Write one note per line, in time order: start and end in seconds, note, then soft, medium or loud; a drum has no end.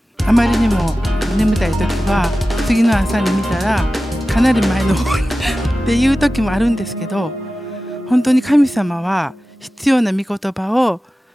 0.19 1.55 F1 loud
0.19 0.43 G#3 medium
0.19 2.73 G#3 medium
0.19 0.43 D#4 medium
0.19 2.73 F4 medium
0.19 0.44 F4 medium
0.19 0.44 C5 medium
0.19 2.73 D#5 medium
0.19 kick loud
0.19 closed hi-hat loud
0.19 closed hi-hat medium
0.29 closed hi-hat soft
0.37 0.44 A#5 medium
0.37 closed hi-hat medium
0.37 high bongo medium
0.45 0.68 G#3 medium
0.45 0.69 D#4 medium
0.45 0.69 F4 medium
0.45 0.69 C5 medium
0.45 0.66 G#5 medium
0.54 snare loud
0.54 closed hi-hat medium
0.54 closed hi-hat loud
0.70 0.77 G#3 medium
0.70 0.77 D#4 medium
0.70 0.77 F4 medium
0.70 0.78 C5 medium
0.70 closed hi-hat medium
0.70 open hi-hat medium
0.70 high bongo medium
0.80 snare soft
0.80 high conga medium
0.88 closed hi-hat medium
0.88 closed hi-hat loud
0.97 high bongo soft
1.03 1.53 G#3 loud
1.03 1.54 D#4 medium
1.03 1.54 F4 medium
1.03 1.55 D#5 loud
1.03 kick loud
1.03 closed hi-hat medium
1.22 snare loud
1.22 closed hi-hat medium
1.22 closed hi-hat loud
1.31 snare medium
1.31 high bongo medium
1.39 closed hi-hat medium
1.39 open hi-hat medium
1.39 high conga medium
1.48 closed hi-hat soft
1.55 2.74 F1 loud
1.55 1.79 G#3 medium
1.55 1.80 D#4 medium
1.55 1.80 F4 medium
1.55 1.80 C5 medium
1.55 kick loud
1.55 closed hi-hat loud
1.55 closed hi-hat medium
1.55 high bongo soft
1.65 snare soft
1.65 closed hi-hat soft
1.73 1.79 A#5 medium
1.73 closed hi-hat medium
1.81 2.05 G#3 medium
1.81 2.05 D#4 medium
1.81 2.05 F4 medium
1.81 2.06 D#5 loud
1.81 1.87 A#5 medium
1.90 snare loud
1.90 closed hi-hat loud
1.90 open hi-hat medium
1.90 high bongo medium
1.99 snare medium
2.06 2.17 G#3 medium
2.06 2.17 D#4 medium
2.06 2.17 F4 medium
2.06 2.18 C5 medium
2.06 snare medium
2.06 closed hi-hat medium
2.06 open hi-hat medium
2.15 high bongo medium
2.15 high conga medium
2.24 snare loud
2.24 closed hi-hat loud
2.24 open hi-hat medium
2.33 snare soft
2.41 kick loud
2.41 snare medium
2.41 closed hi-hat medium
2.49 2.74 G#3 medium
2.49 2.74 D#4 medium
2.49 2.75 F4 medium
2.49 2.75 D#5 medium
2.49 snare loud
2.49 open hi-hat medium
2.49 high bongo medium
2.58 snare soft
2.58 snare loud
2.58 closed hi-hat medium
2.67 kick medium
2.67 snare soft
2.67 closed hi-hat medium
2.75 5.62 A#3 medium
2.75 5.62 D#4 medium
2.75 5.62 C5 medium
2.75 closed hi-hat medium
2.75 open hi-hat medium
2.75 high bongo medium
2.84 snare soft
2.92 4.27 C2 loud
2.92 3.16 A#3 medium
2.92 3.16 D#4 medium
2.92 3.17 G4 medium
2.92 3.17 C5 medium
2.92 kick loud
2.92 closed hi-hat medium
2.92 closed hi-hat loud
3.01 closed hi-hat soft
3.09 closed hi-hat medium
3.09 high bongo medium
3.18 3.41 A#3 medium
3.18 3.41 D#4 medium
3.18 3.42 G4 medium
3.18 3.42 C5 medium
3.26 snare loud
3.26 closed hi-hat medium
3.26 closed hi-hat loud
3.35 high bongo medium
3.43 3.50 A#3 medium
3.43 3.50 D#4 medium
3.43 3.50 G4 medium
3.43 3.50 C5 medium
3.43 closed hi-hat medium
3.43 open hi-hat medium
3.52 snare soft
3.52 high conga medium
3.61 closed hi-hat medium
3.61 closed hi-hat loud
3.69 high bongo medium
3.76 4.26 A#3 loud
3.76 4.27 D#4 medium
3.76 4.27 G4 medium
3.76 4.28 D#5 loud
3.76 kick loud
3.76 closed hi-hat medium
3.95 snare loud
3.95 closed hi-hat medium
3.95 high bongo medium
4.04 snare medium
4.11 closed hi-hat medium
4.11 open hi-hat medium
4.11 high conga medium
4.21 closed hi-hat soft
4.28 5.64 C2 loud
4.28 4.52 A#3 medium
4.28 4.53 D#4 medium
4.28 4.53 G4 medium
4.28 4.53 C5 medium
4.28 kick loud
4.28 closed hi-hat medium
4.28 high bongo medium
4.38 snare soft
4.38 closed hi-hat soft
4.46 closed hi-hat medium
4.54 4.78 A#3 medium
4.54 4.78 D#4 medium
4.54 4.78 G4 medium
4.54 4.78 D#5 loud
4.54 high bongo medium
4.63 snare loud
4.63 closed hi-hat medium
4.63 open hi-hat medium
4.72 snare soft
4.79 4.90 A#3 medium
4.79 4.90 D#4 medium
4.79 4.90 G4 medium
4.79 4.91 C5 medium
4.79 snare medium
4.79 closed hi-hat medium
4.79 open hi-hat medium
4.89 closed hi-hat soft
4.89 high bongo medium
4.89 high conga medium
4.97 closed hi-hat medium
5.06 snare medium
5.14 kick loud
5.14 snare soft
5.14 closed hi-hat medium
5.14 high bongo medium
5.31 snare loud
5.31 closed hi-hat medium
5.40 kick medium
5.40 snare medium
5.47 5.62 A#3 loud
5.47 5.63 D#4 medium
5.47 5.63 G4 medium
5.47 5.64 F5 loud
5.47 closed hi-hat medium
5.47 open hi-hat medium
5.47 high bongo medium
5.57 snare soft
5.62 6.63 F1 loud
5.62 9.26 G#3 medium
5.62 9.14 G#3 medium
5.62 9.28 D#4 medium
5.62 9.14 F4 medium
5.62 9.29 F4 medium
5.62 9.14 D#5 medium
5.62 kick loud
5.68 9.31 C5 medium